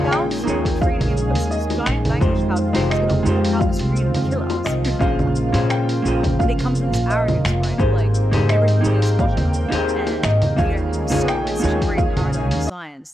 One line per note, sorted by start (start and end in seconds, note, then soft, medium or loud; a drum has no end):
0.00 0.41 A#1 loud
0.00 4.97 D#3 medium
0.00 10.55 G#3 medium
0.00 0.42 A#3 medium
0.00 2.19 A#3 medium
0.00 2.19 C#4 medium
0.00 0.42 D#4 medium
0.00 0.43 F4 medium
0.00 0.43 G#4 medium
0.00 2.19 G#4 medium
0.00 0.43 C#5 medium
0.04 0.11 G#5 medium
0.11 0.83 G5 loud
0.11 finger snap medium
0.11 cabasa soft
0.31 open hi-hat soft
0.31 cabasa soft
0.44 0.94 D#2 medium
0.44 2.16 A#3 medium
0.44 2.17 D#4 medium
0.44 2.17 F4 medium
0.44 cabasa medium
0.48 2.18 G#4 medium
0.48 2.19 C#5 medium
0.65 kick medium
0.65 open hi-hat medium
0.65 cabasa soft
0.81 1.53 F5 loud
0.81 kick loud
0.81 high bongo medium
0.81 cabasa soft
1.00 1.35 A#1 medium
1.00 open hi-hat soft
1.00 low conga medium
1.00 cabasa soft
1.17 cabasa medium
1.35 1.81 D#2 loud
1.35 open hi-hat medium
1.35 cabasa soft
1.51 2.23 D#5 loud
1.51 cabasa soft
1.70 open hi-hat soft
1.70 high bongo medium
1.70 cabasa soft
1.86 2.14 A#1 medium
1.86 finger snap medium
1.86 cabasa medium
2.05 open hi-hat medium
2.05 low conga medium
2.05 cabasa soft
2.20 2.76 F2 loud
2.20 7.76 F3 medium
2.20 2.70 G#3 medium
2.20 4.98 C4 medium
2.20 2.70 D#4 medium
2.20 2.70 F4 medium
2.20 7.76 F4 loud
2.20 2.71 G4 medium
2.20 2.93 C5 loud
2.20 2.71 C5 medium
2.20 kick loud
2.20 cabasa soft
2.40 cabasa soft
2.57 cabasa medium
2.73 3.20 F1 medium
2.73 3.21 G#3 medium
2.73 3.22 D#4 medium
2.73 3.22 F4 medium
2.73 3.22 G4 medium
2.73 3.23 C5 medium
2.73 open hi-hat medium
2.73 cabasa soft
2.90 3.63 D#5 loud
2.90 finger snap medium
2.90 cabasa soft
3.10 open hi-hat soft
3.10 low conga medium
3.10 cabasa soft
3.23 3.73 F2 loud
3.23 4.95 G#3 medium
3.23 4.96 D#4 medium
3.23 4.97 F4 medium
3.23 cabasa medium
3.28 4.97 G4 medium
3.28 4.98 C5 medium
3.45 open hi-hat medium
3.45 cabasa soft
3.60 4.26 F5 medium
3.60 kick loud
3.60 high bongo medium
3.60 cabasa soft
3.79 4.15 C2 medium
3.79 open hi-hat soft
3.79 cabasa soft
3.96 cabasa medium
4.14 4.60 F2 loud
4.14 open hi-hat medium
4.14 low conga medium
4.14 cabasa soft
4.31 cabasa soft
4.50 open hi-hat soft
4.50 high bongo medium
4.50 cabasa soft
4.65 4.94 C2 medium
4.65 5.01 D#5 loud
4.65 finger snap medium
4.65 cabasa medium
4.84 open hi-hat medium
4.84 cabasa soft
4.99 5.55 A#1 loud
4.99 7.76 C#3 medium
4.99 5.49 A#3 medium
4.99 12.70 A#3 medium
4.99 5.49 C#4 medium
4.99 5.49 F4 medium
4.99 5.50 G#4 medium
4.99 5.50 C5 medium
4.99 5.72 F5 loud
4.99 kick loud
4.99 cabasa soft
5.19 low conga medium
5.19 cabasa soft
5.36 cabasa medium
5.52 6.00 A#2 loud
5.52 6.01 A#3 medium
5.52 6.01 C#4 medium
5.52 6.01 F4 medium
5.52 6.02 G#4 medium
5.52 6.02 C5 medium
5.52 open hi-hat medium
5.52 cabasa soft
5.70 6.42 G5 loud
5.70 finger snap medium
5.70 cabasa medium
5.89 open hi-hat soft
5.89 cabasa soft
6.02 6.52 A#1 medium
6.02 7.74 A#3 medium
6.02 7.75 C#4 medium
6.02 7.76 F4 medium
6.02 cabasa medium
6.07 7.76 G#4 medium
6.07 7.77 C5 medium
6.23 kick medium
6.23 open hi-hat medium
6.23 low conga medium
6.23 cabasa soft
6.39 7.11 F5 loud
6.39 kick loud
6.39 high bongo medium
6.39 cabasa soft
6.58 6.93 F1 medium
6.58 open hi-hat soft
6.58 cabasa soft
6.75 cabasa medium
6.93 7.39 A#1 loud
6.93 open hi-hat medium
6.93 cabasa soft
7.10 7.82 D#5 medium
7.10 cabasa soft
7.28 open hi-hat soft
7.28 high bongo medium
7.28 low conga medium
7.28 cabasa soft
7.45 7.73 F1 medium
7.45 finger snap medium
7.45 cabasa medium
7.63 open hi-hat medium
7.63 cabasa soft
7.78 8.34 G#1 loud
7.78 12.70 D#3 medium
7.78 8.28 A#3 medium
7.78 10.56 C4 medium
7.78 8.28 D#4 medium
7.78 8.28 G4 medium
7.78 8.29 G#4 medium
7.78 8.45 C5 loud
7.78 8.29 C5 medium
7.78 10.56 G5 loud
7.78 kick loud
7.78 cabasa soft
7.98 cabasa soft
8.15 cabasa medium
8.31 8.78 G#2 loud
8.31 8.80 A#3 medium
8.31 8.80 D#4 medium
8.31 8.80 G4 medium
8.31 8.81 G#4 medium
8.31 8.81 C5 medium
8.31 open hi-hat medium
8.31 low conga medium
8.31 cabasa soft
8.49 9.21 D#5 loud
8.49 finger snap medium
8.49 cabasa soft
8.68 open hi-hat soft
8.68 cabasa soft
8.81 9.31 G#1 medium
8.81 9.67 A#3 medium
8.81 9.68 D#4 medium
8.81 9.68 G4 medium
8.81 cabasa medium
8.85 9.69 G#4 medium
8.85 9.70 C5 medium
9.02 open hi-hat medium
9.02 cabasa soft
9.19 9.85 F5 medium
9.19 kick loud
9.19 high bongo medium
9.19 cabasa soft
9.37 9.64 D#2 medium
9.37 open hi-hat soft
9.37 low conga medium
9.37 cabasa soft
9.54 cabasa medium
9.68 10.18 D#2 medium
9.68 10.53 A#3 loud
9.68 10.53 D#4 medium
9.68 10.54 G4 medium
9.68 open hi-hat medium
9.68 cabasa soft
9.73 10.55 G#4 medium
9.73 10.56 C5 loud
9.89 cabasa soft
10.06 open hi-hat soft
10.06 high bongo medium
10.06 cabasa soft
10.23 10.38 G#1 loud
10.23 10.59 D#5 loud
10.23 finger snap medium
10.23 cabasa medium
10.42 open hi-hat soft
10.42 low conga medium
10.42 cabasa soft
10.56 11.12 D#2 loud
10.56 12.70 G#3 medium
10.56 11.06 A#3 medium
10.56 12.70 C#4 medium
10.56 11.07 D#4 medium
10.56 11.07 F4 medium
10.56 11.07 G#4 medium
10.56 12.70 G#4 medium
10.56 11.08 C#5 medium
10.56 11.30 F5 loud
10.56 kick loud
10.56 cabasa soft
10.77 cabasa soft
10.93 cabasa medium
11.10 11.58 A#1 loud
11.10 11.58 A#3 medium
11.10 11.59 D#4 medium
11.10 11.59 F4 medium
11.10 11.59 G#4 medium
11.10 11.60 C#5 medium
11.10 open hi-hat medium
11.10 low conga medium
11.10 cabasa soft
11.28 12.00 G5 loud
11.28 finger snap medium
11.28 cabasa soft
11.47 open hi-hat soft
11.47 cabasa soft
11.59 12.70 A#3 medium
11.59 12.70 D#4 medium
11.59 12.70 F4 medium
11.59 cabasa medium
11.64 12.10 D#2 loud
11.64 12.70 G#4 medium
11.64 12.70 C#5 medium
11.82 kick medium
11.82 open hi-hat medium
11.82 cabasa soft
11.97 12.64 F5 loud
11.97 kick loud
11.97 high bongo medium
11.97 cabasa soft
12.17 12.52 A#1 medium
12.17 open hi-hat soft
12.17 low conga medium
12.17 cabasa soft
12.33 cabasa medium
12.51 12.70 D#2 loud
12.51 open hi-hat medium
12.51 cabasa soft